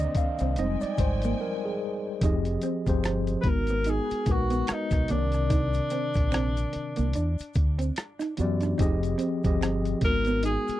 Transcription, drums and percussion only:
0.15 kick, closed hi-hat, shaker
0.39 closed hi-hat, shaker
0.56 closed hi-hat, shaker
0.81 closed hi-hat, shaker
0.98 kick, closed hi-hat, shaker
1.22 closed hi-hat, shaker
2.21 kick, closed hi-hat, shaker
2.45 closed hi-hat, shaker
2.62 closed hi-hat, shaker
2.87 kick, closed hi-hat, shaker
3.04 finger snap, cross-stick, closed hi-hat, shaker
3.27 closed hi-hat, shaker
3.43 kick, closed hi-hat
3.67 closed hi-hat, shaker
3.84 closed hi-hat, shaker
4.10 closed hi-hat, shaker
4.26 kick, closed hi-hat, shaker
4.50 closed hi-hat, shaker
4.67 finger snap, cross-stick, closed hi-hat, shaker
4.91 kick, cross-stick, closed hi-hat, shaker
5.08 closed hi-hat, shaker
5.32 cross-stick, closed hi-hat, shaker
5.50 kick, closed hi-hat, shaker
5.74 closed hi-hat, shaker
5.90 closed hi-hat, shaker
6.14 kick, closed hi-hat, shaker
6.32 finger snap, cross-stick, closed hi-hat, shaker
6.57 closed hi-hat, shaker
6.73 closed hi-hat
6.96 closed hi-hat, shaker
7.13 closed hi-hat, shaker
7.39 closed hi-hat, shaker
7.54 kick, closed hi-hat, shaker
7.79 closed hi-hat, shaker
7.96 finger snap, cross-stick, closed hi-hat, shaker
8.20 cross-stick, closed hi-hat, shaker
8.37 closed hi-hat, shaker
8.61 cross-stick, closed hi-hat, shaker
8.79 kick, closed hi-hat, shaker
9.03 closed hi-hat, shaker
9.19 closed hi-hat, shaker
9.44 kick, closed hi-hat, shaker
9.63 finger snap, cross-stick, closed hi-hat, shaker
9.85 closed hi-hat, shaker
10.01 kick, closed hi-hat
10.25 closed hi-hat, shaker
10.43 closed hi-hat, shaker
10.68 closed hi-hat, shaker

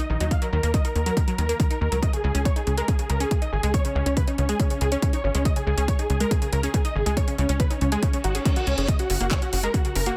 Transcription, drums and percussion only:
0.20 closed hi-hat
0.31 kick, closed hi-hat
0.42 closed hi-hat
0.63 closed hi-hat
0.74 kick, closed hi-hat
0.85 closed hi-hat
0.96 closed hi-hat
1.06 closed hi-hat
1.17 kick, closed hi-hat
1.28 closed hi-hat
1.38 closed hi-hat
1.49 closed hi-hat
1.60 kick, closed hi-hat
1.71 closed hi-hat
1.92 closed hi-hat
2.03 kick, closed hi-hat
2.13 closed hi-hat
2.35 closed hi-hat
2.45 kick, closed hi-hat
2.56 closed hi-hat
2.67 closed hi-hat
2.78 closed hi-hat
2.88 kick, closed hi-hat
2.99 closed hi-hat
3.10 closed hi-hat
3.20 closed hi-hat
3.31 kick, closed hi-hat
3.42 closed hi-hat
3.63 closed hi-hat
3.74 kick, closed hi-hat
3.85 closed hi-hat
4.06 closed hi-hat
4.17 kick, closed hi-hat
4.28 closed hi-hat
4.38 closed hi-hat
4.49 closed hi-hat
4.60 kick, closed hi-hat
4.70 closed hi-hat
4.81 closed hi-hat
4.92 closed hi-hat
5.02 kick, closed hi-hat
5.13 closed hi-hat
5.35 closed hi-hat
5.45 kick, closed hi-hat
5.56 closed hi-hat
5.78 closed hi-hat
5.88 kick, closed hi-hat
5.99 closed hi-hat
6.10 closed hi-hat
6.20 closed hi-hat
6.31 kick, closed hi-hat
6.42 closed hi-hat
6.53 closed hi-hat
6.63 closed hi-hat
6.74 kick, closed hi-hat
6.85 closed hi-hat
7.06 closed hi-hat
7.17 kick, closed hi-hat
7.28 closed hi-hat
7.38 closed hi-hat
7.49 closed hi-hat
7.60 kick, closed hi-hat
7.71 closed hi-hat
7.81 closed hi-hat
7.92 closed hi-hat
8.03 kick, closed hi-hat
8.13 closed hi-hat
8.24 closed hi-hat
8.35 closed hi-hat
8.45 kick, closed hi-hat
8.56 closed hi-hat
8.67 closed hi-hat
8.78 closed hi-hat
8.88 kick, closed hi-hat
8.99 closed hi-hat
9.10 open hi-hat
9.21 closed hi-hat
9.31 kick, clap, closed hi-hat
9.42 closed hi-hat
9.53 open hi-hat
9.63 closed hi-hat
9.74 kick, closed hi-hat
9.85 closed hi-hat
9.96 open hi-hat
10.06 closed hi-hat

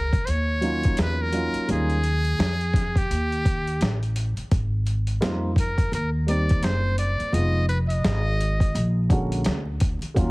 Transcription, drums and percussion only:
0.13 kick, closed hi-hat
0.27 closed hi-hat
0.62 closed hi-hat
0.83 kick, closed hi-hat
0.97 snare, closed hi-hat
1.33 closed hi-hat
1.54 closed hi-hat
1.69 closed hi-hat
1.90 closed hi-hat
2.04 closed hi-hat
2.25 closed hi-hat
2.40 snare, closed hi-hat
2.61 closed hi-hat
2.74 kick, snare, closed hi-hat
2.96 kick, closed hi-hat
3.11 closed hi-hat
3.32 closed hi-hat
3.45 kick, closed hi-hat
3.67 closed hi-hat
3.81 snare, closed hi-hat
4.03 closed hi-hat
4.16 closed hi-hat
4.37 closed hi-hat
4.51 kick, closed hi-hat
4.87 closed hi-hat
5.07 closed hi-hat
5.22 snare, closed hi-hat
5.56 kick, closed hi-hat
5.78 kick, closed hi-hat
5.93 closed hi-hat
6.28 closed hi-hat
6.49 kick, closed hi-hat
6.63 snare, closed hi-hat
6.98 closed hi-hat
7.20 closed hi-hat
7.34 closed hi-hat
7.69 closed hi-hat
7.90 closed hi-hat
8.04 snare, closed hi-hat
8.41 closed hi-hat
8.60 kick, closed hi-hat
8.75 closed hi-hat
9.10 kick, closed hi-hat
9.32 closed hi-hat
9.44 snare, closed hi-hat
9.80 kick, closed hi-hat
10.02 closed hi-hat
10.16 kick, closed hi-hat

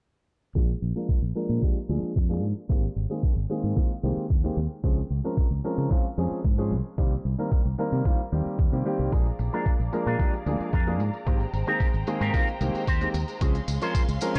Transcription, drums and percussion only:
0.55 kick
1.09 kick
1.62 kick
2.16 kick
2.70 kick
3.23 kick
3.77 kick
4.30 kick
4.84 kick
5.37 kick
5.91 kick
6.45 kick
6.98 kick
7.52 kick
8.05 kick
8.59 kick
9.12 kick, closed hi-hat, tambourine
9.26 closed hi-hat, tambourine
9.39 closed hi-hat, tambourine
9.53 closed hi-hat, tambourine
9.66 kick, closed hi-hat, tambourine
9.80 closed hi-hat, tambourine
9.93 closed hi-hat, tambourine
10.07 closed hi-hat, tambourine
10.19 kick, closed hi-hat, tambourine
10.33 closed hi-hat, tambourine
10.46 closed hi-hat, tambourine
10.60 closed hi-hat, tambourine
10.73 kick, closed hi-hat, tambourine
10.87 closed hi-hat, tambourine
11.00 closed hi-hat, tambourine
11.13 closed hi-hat, tambourine
11.27 kick, closed hi-hat, tambourine
11.40 closed hi-hat, tambourine
11.53 closed hi-hat, tambourine
11.67 closed hi-hat, tambourine
11.80 kick, closed hi-hat, tambourine
11.93 closed hi-hat, tambourine
12.07 closed hi-hat, tambourine
12.21 closed hi-hat, tambourine
12.34 kick, closed hi-hat, tambourine
12.47 closed hi-hat, tambourine
12.61 closed hi-hat, tambourine
12.75 closed hi-hat, tambourine
12.87 kick, closed hi-hat, tambourine
13.01 closed hi-hat, tambourine
13.14 closed hi-hat, tambourine
13.28 closed hi-hat, tambourine
13.41 kick, closed hi-hat, tambourine
13.55 closed hi-hat, tambourine
13.68 closed hi-hat, tambourine
13.82 closed hi-hat, tambourine
13.95 kick, closed hi-hat, tambourine
14.09 closed hi-hat, tambourine
14.21 closed hi-hat, tambourine
14.35 closed hi-hat, tambourine

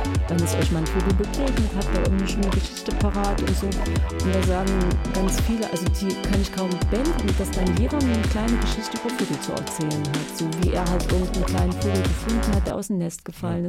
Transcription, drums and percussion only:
0.05 snare, closed hi-hat
0.15 kick, closed hi-hat
0.29 closed hi-hat
0.39 closed hi-hat, open hi-hat
0.52 closed hi-hat
0.62 kick, snare, closed hi-hat
0.86 closed hi-hat, open hi-hat
1.00 snare, closed hi-hat
1.10 kick, closed hi-hat
1.24 snare, closed hi-hat
1.34 closed hi-hat, open hi-hat
1.48 snare, closed hi-hat
1.58 kick, snare, closed hi-hat
1.82 closed hi-hat, open hi-hat
1.95 closed hi-hat
2.05 kick, closed hi-hat
2.19 closed hi-hat
2.29 closed hi-hat, open hi-hat
2.43 closed hi-hat
2.53 kick, snare, closed hi-hat
2.67 closed hi-hat
2.77 closed hi-hat, open hi-hat
2.91 snare, closed hi-hat
3.01 kick, closed hi-hat
3.14 snare, closed hi-hat
3.24 closed hi-hat, open hi-hat
3.38 snare, closed hi-hat
3.48 kick, snare, closed hi-hat
3.72 closed hi-hat, open hi-hat
3.86 snare, closed hi-hat
3.96 kick, closed hi-hat
4.10 closed hi-hat
4.20 closed hi-hat, open hi-hat
4.33 closed hi-hat
4.43 kick, snare, closed hi-hat
4.67 closed hi-hat, open hi-hat
4.81 snare, closed hi-hat
4.91 kick, closed hi-hat
5.05 snare, closed hi-hat
5.15 closed hi-hat, open hi-hat
5.29 snare, closed hi-hat
5.39 kick, snare, closed hi-hat
5.62 closed hi-hat, open hi-hat
5.76 closed hi-hat
5.86 kick, closed hi-hat
6.00 closed hi-hat
6.10 closed hi-hat, open hi-hat
6.24 closed hi-hat
6.34 kick, snare, closed hi-hat
6.58 closed hi-hat, open hi-hat
6.71 snare, closed hi-hat
6.82 kick, closed hi-hat
6.95 snare, closed hi-hat
7.05 closed hi-hat, open hi-hat
7.19 snare, closed hi-hat
7.29 kick, snare, closed hi-hat
7.53 closed hi-hat, open hi-hat
7.67 snare, closed hi-hat
7.77 kick, closed hi-hat
7.91 closed hi-hat
8.01 closed hi-hat, open hi-hat
8.14 closed hi-hat
8.24 kick, snare, closed hi-hat
8.48 closed hi-hat, open hi-hat
8.62 snare, closed hi-hat
8.72 closed hi-hat
8.86 snare, closed hi-hat
8.96 snare, closed hi-hat, open hi-hat
9.10 snare, closed hi-hat
9.20 snare, closed hi-hat
9.33 snare, closed hi-hat
9.43 open hi-hat
9.57 closed hi-hat
9.67 snare, closed hi-hat
9.81 closed hi-hat
9.91 closed hi-hat, open hi-hat
10.05 snare, closed hi-hat
10.15 snare, closed hi-hat
10.29 closed hi-hat
10.39 closed hi-hat, open hi-hat
10.52 snare, closed hi-hat
10.63 kick, closed hi-hat, shaker
10.76 snare, closed hi-hat, shaker
10.86 closed hi-hat, open hi-hat
11.00 snare, closed hi-hat, shaker
11.10 kick, snare, closed hi-hat, shaker
11.24 shaker
11.34 closed hi-hat, open hi-hat
11.48 snare, closed hi-hat, shaker
11.58 kick, closed hi-hat, shaker
11.71 closed hi-hat, shaker
11.82 closed hi-hat, open hi-hat
11.95 closed hi-hat, shaker
12.05 kick, snare, closed hi-hat, shaker
12.19 shaker
12.29 closed hi-hat, open hi-hat
12.43 snare, closed hi-hat, shaker
12.53 kick, closed hi-hat, shaker
12.67 snare, closed hi-hat, shaker

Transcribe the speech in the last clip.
wann ist euch mal ein Vogel begegnet, habt ihr irgendeine schöne Geschichte parat und so. Und da sagen ganz viele, also die kann ich kaum bändigen, dass dann jeder eine kleine Geschichte über Vögel zu erzählen hat. So wie er halt irgendeinen kleinen Vogel gefunden hat, der aus dem Nest gefallen Ja,